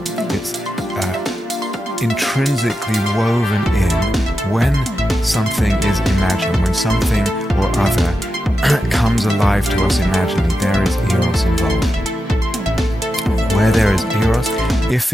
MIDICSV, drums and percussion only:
0, 0, Header, 1, 2, 480
1, 0, Start_track
1, 0, Tempo, 480000
1, 1741, Time_signature, 4, 2, 24, 8
1, 14909, End_track
2, 0, Start_track
2, 0, Title_t, "Drums"
2, 55, Note_on_c, 9, 54, 96
2, 60, Note_on_c, 9, 42, 107
2, 155, Note_off_c, 9, 54, 0
2, 160, Note_off_c, 9, 42, 0
2, 178, Note_on_c, 9, 54, 41
2, 181, Note_on_c, 9, 45, 78
2, 278, Note_off_c, 9, 54, 0
2, 281, Note_off_c, 9, 45, 0
2, 295, Note_on_c, 9, 54, 51
2, 300, Note_on_c, 9, 36, 119
2, 300, Note_on_c, 9, 38, 109
2, 395, Note_off_c, 9, 54, 0
2, 400, Note_off_c, 9, 36, 0
2, 400, Note_off_c, 9, 38, 0
2, 418, Note_on_c, 9, 54, 29
2, 517, Note_off_c, 9, 54, 0
2, 541, Note_on_c, 9, 42, 106
2, 543, Note_on_c, 9, 54, 91
2, 641, Note_off_c, 9, 42, 0
2, 643, Note_off_c, 9, 54, 0
2, 655, Note_on_c, 9, 54, 43
2, 755, Note_off_c, 9, 54, 0
2, 777, Note_on_c, 9, 54, 51
2, 780, Note_on_c, 9, 36, 127
2, 877, Note_off_c, 9, 54, 0
2, 880, Note_off_c, 9, 36, 0
2, 894, Note_on_c, 9, 54, 28
2, 994, Note_off_c, 9, 54, 0
2, 1016, Note_on_c, 9, 54, 98
2, 1019, Note_on_c, 9, 42, 106
2, 1116, Note_off_c, 9, 54, 0
2, 1119, Note_off_c, 9, 42, 0
2, 1138, Note_on_c, 9, 54, 40
2, 1238, Note_off_c, 9, 54, 0
2, 1255, Note_on_c, 9, 54, 51
2, 1260, Note_on_c, 9, 36, 126
2, 1260, Note_on_c, 9, 38, 105
2, 1355, Note_off_c, 9, 54, 0
2, 1360, Note_off_c, 9, 36, 0
2, 1360, Note_off_c, 9, 38, 0
2, 1379, Note_on_c, 9, 54, 27
2, 1479, Note_off_c, 9, 54, 0
2, 1500, Note_on_c, 9, 42, 110
2, 1502, Note_on_c, 9, 54, 97
2, 1600, Note_off_c, 9, 42, 0
2, 1602, Note_off_c, 9, 54, 0
2, 1622, Note_on_c, 9, 54, 43
2, 1723, Note_off_c, 9, 54, 0
2, 1733, Note_on_c, 9, 54, 54
2, 1740, Note_on_c, 9, 36, 121
2, 1833, Note_off_c, 9, 54, 0
2, 1840, Note_off_c, 9, 36, 0
2, 1862, Note_on_c, 9, 45, 76
2, 1865, Note_on_c, 9, 54, 28
2, 1962, Note_off_c, 9, 45, 0
2, 1965, Note_off_c, 9, 54, 0
2, 1980, Note_on_c, 9, 42, 106
2, 1980, Note_on_c, 9, 54, 87
2, 2080, Note_off_c, 9, 42, 0
2, 2080, Note_off_c, 9, 54, 0
2, 2101, Note_on_c, 9, 45, 79
2, 2102, Note_on_c, 9, 54, 38
2, 2201, Note_off_c, 9, 45, 0
2, 2202, Note_off_c, 9, 54, 0
2, 2216, Note_on_c, 9, 54, 53
2, 2220, Note_on_c, 9, 36, 119
2, 2220, Note_on_c, 9, 38, 104
2, 2316, Note_off_c, 9, 54, 0
2, 2320, Note_off_c, 9, 36, 0
2, 2320, Note_off_c, 9, 38, 0
2, 2348, Note_on_c, 9, 54, 28
2, 2448, Note_off_c, 9, 54, 0
2, 2456, Note_on_c, 9, 54, 95
2, 2460, Note_on_c, 9, 42, 110
2, 2556, Note_off_c, 9, 54, 0
2, 2560, Note_off_c, 9, 42, 0
2, 2581, Note_on_c, 9, 54, 46
2, 2681, Note_off_c, 9, 54, 0
2, 2700, Note_on_c, 9, 36, 127
2, 2702, Note_on_c, 9, 54, 54
2, 2800, Note_off_c, 9, 36, 0
2, 2802, Note_off_c, 9, 54, 0
2, 2822, Note_on_c, 9, 42, 62
2, 2822, Note_on_c, 9, 45, 79
2, 2825, Note_on_c, 9, 54, 27
2, 2922, Note_off_c, 9, 42, 0
2, 2922, Note_off_c, 9, 45, 0
2, 2925, Note_off_c, 9, 54, 0
2, 2938, Note_on_c, 9, 54, 101
2, 2941, Note_on_c, 9, 42, 105
2, 3038, Note_off_c, 9, 54, 0
2, 3041, Note_off_c, 9, 42, 0
2, 3065, Note_on_c, 9, 54, 44
2, 3165, Note_off_c, 9, 54, 0
2, 3660, Note_on_c, 9, 36, 121
2, 3760, Note_off_c, 9, 36, 0
2, 3901, Note_on_c, 9, 42, 104
2, 4001, Note_off_c, 9, 42, 0
2, 4140, Note_on_c, 9, 36, 118
2, 4141, Note_on_c, 9, 38, 112
2, 4141, Note_on_c, 9, 45, 93
2, 4240, Note_off_c, 9, 36, 0
2, 4241, Note_off_c, 9, 38, 0
2, 4241, Note_off_c, 9, 45, 0
2, 4381, Note_on_c, 9, 42, 102
2, 4481, Note_off_c, 9, 42, 0
2, 4620, Note_on_c, 9, 36, 120
2, 4720, Note_off_c, 9, 36, 0
2, 4860, Note_on_c, 9, 42, 105
2, 4860, Note_on_c, 9, 45, 91
2, 4960, Note_off_c, 9, 42, 0
2, 4960, Note_off_c, 9, 45, 0
2, 5100, Note_on_c, 9, 36, 120
2, 5100, Note_on_c, 9, 38, 107
2, 5200, Note_off_c, 9, 36, 0
2, 5200, Note_off_c, 9, 38, 0
2, 5341, Note_on_c, 9, 42, 108
2, 5441, Note_off_c, 9, 42, 0
2, 5580, Note_on_c, 9, 36, 123
2, 5581, Note_on_c, 9, 45, 88
2, 5680, Note_off_c, 9, 36, 0
2, 5681, Note_off_c, 9, 45, 0
2, 5820, Note_on_c, 9, 42, 108
2, 5920, Note_off_c, 9, 42, 0
2, 6059, Note_on_c, 9, 36, 125
2, 6060, Note_on_c, 9, 38, 115
2, 6159, Note_off_c, 9, 36, 0
2, 6160, Note_off_c, 9, 38, 0
2, 6298, Note_on_c, 9, 42, 107
2, 6298, Note_on_c, 9, 45, 87
2, 6398, Note_off_c, 9, 42, 0
2, 6398, Note_off_c, 9, 45, 0
2, 6539, Note_on_c, 9, 36, 127
2, 6639, Note_off_c, 9, 36, 0
2, 6659, Note_on_c, 9, 42, 61
2, 6759, Note_off_c, 9, 42, 0
2, 6778, Note_on_c, 9, 42, 110
2, 6878, Note_off_c, 9, 42, 0
2, 7018, Note_on_c, 9, 38, 108
2, 7018, Note_on_c, 9, 45, 85
2, 7020, Note_on_c, 9, 36, 124
2, 7118, Note_off_c, 9, 38, 0
2, 7118, Note_off_c, 9, 45, 0
2, 7120, Note_off_c, 9, 36, 0
2, 7259, Note_on_c, 9, 42, 110
2, 7359, Note_off_c, 9, 42, 0
2, 7500, Note_on_c, 9, 36, 127
2, 7600, Note_off_c, 9, 36, 0
2, 7739, Note_on_c, 9, 42, 114
2, 7739, Note_on_c, 9, 45, 87
2, 7839, Note_off_c, 9, 42, 0
2, 7839, Note_off_c, 9, 45, 0
2, 7980, Note_on_c, 9, 36, 126
2, 7980, Note_on_c, 9, 38, 112
2, 8080, Note_off_c, 9, 36, 0
2, 8080, Note_off_c, 9, 38, 0
2, 8220, Note_on_c, 9, 42, 107
2, 8320, Note_off_c, 9, 42, 0
2, 8459, Note_on_c, 9, 45, 86
2, 8460, Note_on_c, 9, 36, 127
2, 8559, Note_off_c, 9, 45, 0
2, 8560, Note_off_c, 9, 36, 0
2, 8699, Note_on_c, 9, 42, 109
2, 8799, Note_off_c, 9, 42, 0
2, 8939, Note_on_c, 9, 38, 105
2, 8940, Note_on_c, 9, 36, 125
2, 9039, Note_off_c, 9, 38, 0
2, 9040, Note_off_c, 9, 36, 0
2, 9179, Note_on_c, 9, 42, 117
2, 9179, Note_on_c, 9, 45, 90
2, 9279, Note_off_c, 9, 42, 0
2, 9279, Note_off_c, 9, 45, 0
2, 9420, Note_on_c, 9, 36, 127
2, 9520, Note_off_c, 9, 36, 0
2, 9659, Note_on_c, 9, 42, 106
2, 9759, Note_off_c, 9, 42, 0
2, 9899, Note_on_c, 9, 38, 106
2, 9899, Note_on_c, 9, 45, 93
2, 9900, Note_on_c, 9, 36, 123
2, 9999, Note_off_c, 9, 38, 0
2, 9999, Note_off_c, 9, 45, 0
2, 10000, Note_off_c, 9, 36, 0
2, 10140, Note_on_c, 9, 42, 104
2, 10240, Note_off_c, 9, 42, 0
2, 10380, Note_on_c, 9, 36, 127
2, 10480, Note_off_c, 9, 36, 0
2, 10501, Note_on_c, 9, 42, 60
2, 10601, Note_off_c, 9, 42, 0
2, 10620, Note_on_c, 9, 42, 108
2, 10620, Note_on_c, 9, 45, 89
2, 10720, Note_off_c, 9, 42, 0
2, 10720, Note_off_c, 9, 45, 0
2, 10860, Note_on_c, 9, 36, 127
2, 10860, Note_on_c, 9, 38, 107
2, 10960, Note_off_c, 9, 36, 0
2, 10960, Note_off_c, 9, 38, 0
2, 11099, Note_on_c, 9, 42, 107
2, 11199, Note_off_c, 9, 42, 0
2, 11340, Note_on_c, 9, 36, 122
2, 11440, Note_off_c, 9, 36, 0
2, 11579, Note_on_c, 9, 42, 102
2, 11679, Note_off_c, 9, 42, 0
2, 11820, Note_on_c, 9, 36, 119
2, 11820, Note_on_c, 9, 38, 102
2, 11820, Note_on_c, 9, 45, 92
2, 11920, Note_off_c, 9, 36, 0
2, 11920, Note_off_c, 9, 38, 0
2, 11920, Note_off_c, 9, 45, 0
2, 12060, Note_on_c, 9, 42, 104
2, 12160, Note_off_c, 9, 42, 0
2, 12300, Note_on_c, 9, 36, 126
2, 12400, Note_off_c, 9, 36, 0
2, 12539, Note_on_c, 9, 42, 102
2, 12539, Note_on_c, 9, 45, 91
2, 12639, Note_off_c, 9, 42, 0
2, 12639, Note_off_c, 9, 45, 0
2, 12779, Note_on_c, 9, 38, 99
2, 12780, Note_on_c, 9, 36, 120
2, 12879, Note_off_c, 9, 38, 0
2, 12880, Note_off_c, 9, 36, 0
2, 13019, Note_on_c, 9, 42, 106
2, 13119, Note_off_c, 9, 42, 0
2, 13260, Note_on_c, 9, 36, 117
2, 13260, Note_on_c, 9, 45, 99
2, 13360, Note_off_c, 9, 36, 0
2, 13360, Note_off_c, 9, 45, 0
2, 13500, Note_on_c, 9, 42, 99
2, 13600, Note_off_c, 9, 42, 0
2, 13739, Note_on_c, 9, 38, 104
2, 13740, Note_on_c, 9, 36, 114
2, 13839, Note_off_c, 9, 38, 0
2, 13840, Note_off_c, 9, 36, 0
2, 13980, Note_on_c, 9, 42, 99
2, 13980, Note_on_c, 9, 45, 92
2, 14080, Note_off_c, 9, 42, 0
2, 14080, Note_off_c, 9, 45, 0
2, 14220, Note_on_c, 9, 36, 122
2, 14320, Note_off_c, 9, 36, 0
2, 14341, Note_on_c, 9, 42, 56
2, 14441, Note_off_c, 9, 42, 0
2, 14460, Note_on_c, 9, 42, 103
2, 14560, Note_off_c, 9, 42, 0
2, 14700, Note_on_c, 9, 36, 111
2, 14700, Note_on_c, 9, 38, 97
2, 14700, Note_on_c, 9, 45, 98
2, 14800, Note_off_c, 9, 36, 0
2, 14800, Note_off_c, 9, 38, 0
2, 14800, Note_off_c, 9, 45, 0
2, 14909, End_track
0, 0, End_of_file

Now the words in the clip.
It's uh, intrinsically woven in when something is imaginal, when something or other comes alive to us imaginally, there is eros involved. Where there is eros, if